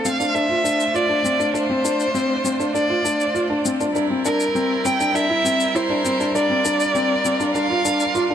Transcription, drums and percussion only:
0.05 shaker
0.20 shaker
0.35 shaker
0.65 shaker
0.80 shaker
0.95 shaker
1.25 shaker
1.40 shaker
1.55 shaker
1.85 shaker
2.00 shaker
2.15 shaker
2.45 shaker
2.60 shaker
2.75 shaker
3.05 shaker
3.20 shaker
3.35 shaker
3.65 shaker
3.80 shaker
3.96 shaker
4.25 shaker
4.40 shaker
4.55 shaker
4.85 shaker
5.01 shaker
5.16 shaker
5.46 shaker
5.60 shaker
5.75 shaker
6.05 shaker
6.20 shaker
6.35 shaker
6.65 shaker
6.80 shaker
6.95 shaker
7.25 shaker
7.40 shaker
7.55 shaker
7.85 shaker
8.00 shaker
8.15 shaker

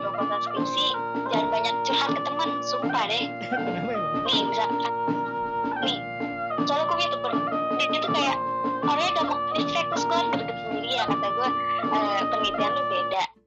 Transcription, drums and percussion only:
0.21 snare
0.58 concert bass drum, snare
0.96 snare
1.15 snare
1.34 concert bass drum, snare
1.71 snare
1.90 snare
2.09 concert bass drum, snare
2.46 snare
2.83 concert bass drum, snare
3.20 snare
3.58 concert bass drum, snare
3.95 snare
4.14 snare
4.33 concert bass drum, snare
4.70 snare
5.08 concert bass drum, snare
5.45 snare
5.64 snare
5.83 concert bass drum, snare
6.20 snare
6.58 concert bass drum, snare
7.33 concert bass drum, snare
7.52 snare
7.71 snare
7.89 snare
8.08 concert bass drum, snare
8.46 snare
8.64 snare
8.83 concert bass drum, snare
9.02 snare
9.21 snare
9.58 concert bass drum, snare
9.96 snare
10.14 snare
10.33 concert bass drum, snare
10.71 snare
11.08 concert bass drum, snare
11.46 snare
11.83 concert bass drum, snare
12.02 snare
12.21 snare
12.39 snare
12.58 concert bass drum, snare
12.95 snare

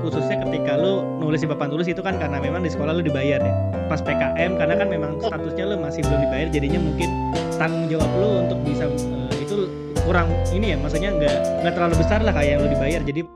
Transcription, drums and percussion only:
6.03 kick, ride, shaker
6.53 shaker
6.69 ride
7.02 shaker
7.35 snare, ride
7.52 shaker
7.67 ride
8.00 kick, ride, shaker
8.66 ride
8.98 shaker
9.31 snare, ride
9.48 shaker
9.96 kick, ride, shaker
10.45 shaker
10.62 ride
10.95 shaker
11.28 snare, ride
11.44 shaker
11.60 ride
11.92 kick, ride, shaker
12.42 shaker
12.58 ride, shaker
12.75 shaker
12.91 shaker

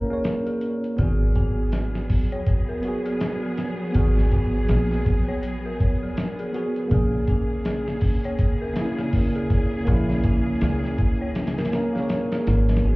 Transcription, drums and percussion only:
0.24 snare, closed hi-hat
0.47 closed hi-hat
0.61 closed hi-hat
0.84 closed hi-hat
0.98 kick, closed hi-hat
1.36 kick, closed hi-hat
1.72 snare, closed hi-hat
1.95 snare
2.10 kick, open hi-hat
2.32 closed hi-hat
2.46 kick, closed hi-hat
2.83 closed hi-hat
3.06 closed hi-hat
3.21 snare, closed hi-hat
3.58 snare, closed hi-hat
3.95 kick, closed hi-hat
4.18 snare
4.32 kick, closed hi-hat
4.69 snare, closed hi-hat
4.91 snare
5.06 kick, closed hi-hat
5.43 closed hi-hat
5.80 kick, closed hi-hat
6.17 snare, closed hi-hat
6.39 closed hi-hat
6.54 closed hi-hat
6.76 closed hi-hat
6.91 kick, closed hi-hat
7.27 kick, closed hi-hat
7.65 snare, closed hi-hat
7.88 snare
8.01 kick, open hi-hat
8.24 closed hi-hat
8.39 kick, closed hi-hat
8.76 snare, closed hi-hat
8.99 snare
9.13 kick, open hi-hat
9.35 closed hi-hat
9.50 kick, closed hi-hat
9.87 kick, closed hi-hat
10.10 snare
10.24 kick, closed hi-hat
10.61 snare, closed hi-hat
10.84 snare
10.98 kick, closed hi-hat
11.35 snare, closed hi-hat
11.47 snare, closed hi-hat
11.58 snare, closed hi-hat
11.65 snare, closed hi-hat
11.73 snare, closed hi-hat
11.96 snare
12.09 snare, closed hi-hat
12.32 snare, closed hi-hat
12.47 snare, closed hi-hat
12.69 snare, closed hi-hat
12.76 snare, closed hi-hat

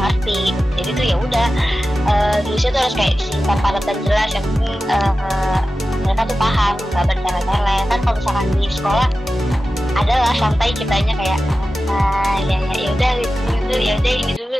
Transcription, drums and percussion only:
0.10 kick, closed hi-hat
0.22 closed hi-hat
0.34 closed hi-hat, ride
0.47 closed hi-hat
0.59 kick, closed hi-hat
0.84 closed hi-hat, ride
0.96 closed hi-hat
1.09 kick, closed hi-hat
1.34 closed hi-hat, ride
1.46 closed hi-hat
1.58 kick, clap, closed hi-hat
1.83 closed hi-hat, ride
1.96 closed hi-hat
2.08 kick, closed hi-hat
2.20 closed hi-hat
2.33 closed hi-hat, ride
2.45 closed hi-hat
2.58 kick, closed hi-hat
2.82 closed hi-hat, ride
2.95 closed hi-hat
3.07 kick, closed hi-hat
3.32 closed hi-hat, ride
3.44 closed hi-hat
3.57 kick, clap, closed hi-hat
3.82 closed hi-hat, ride
3.94 closed hi-hat
4.06 kick, closed hi-hat
4.19 closed hi-hat
4.31 closed hi-hat, ride
4.44 closed hi-hat
4.56 kick, closed hi-hat
4.81 closed hi-hat, ride
4.93 closed hi-hat
5.06 kick, closed hi-hat
5.30 closed hi-hat, ride
5.43 closed hi-hat
5.55 kick, clap, closed hi-hat
5.80 closed hi-hat, ride
5.92 closed hi-hat
6.05 kick, closed hi-hat
6.17 closed hi-hat
6.30 closed hi-hat, ride
6.42 closed hi-hat
6.54 kick, closed hi-hat
6.79 closed hi-hat, ride
6.92 closed hi-hat
7.04 kick, closed hi-hat
7.29 closed hi-hat, ride
7.41 closed hi-hat
7.54 kick, clap, closed hi-hat
7.78 closed hi-hat, ride
7.91 closed hi-hat
8.03 kick, closed hi-hat
8.16 closed hi-hat
8.28 closed hi-hat, ride
8.40 closed hi-hat
8.53 kick, closed hi-hat
8.77 closed hi-hat, ride
8.90 closed hi-hat
9.02 kick, closed hi-hat
9.27 closed hi-hat, ride
9.39 closed hi-hat
9.52 kick, clap, closed hi-hat
9.77 closed hi-hat, ride
9.89 closed hi-hat
10.01 kick, closed hi-hat
10.14 closed hi-hat
10.26 closed hi-hat, ride
10.39 closed hi-hat
10.51 kick, closed hi-hat
10.76 closed hi-hat, ride
10.88 closed hi-hat
11.01 kick, closed hi-hat
11.25 closed hi-hat, ride
11.38 closed hi-hat
11.50 kick, clap, closed hi-hat
11.75 closed hi-hat, ride
11.87 closed hi-hat
12.00 kick, closed hi-hat
12.12 closed hi-hat
12.25 closed hi-hat, ride
12.37 closed hi-hat
12.49 kick, closed hi-hat
12.74 closed hi-hat, ride
12.87 closed hi-hat
12.99 kick, closed hi-hat
13.24 closed hi-hat, ride
13.36 closed hi-hat
13.49 kick, clap, closed hi-hat
13.73 closed hi-hat, ride
13.86 closed hi-hat
13.98 kick, closed hi-hat
14.11 closed hi-hat
14.23 closed hi-hat, ride

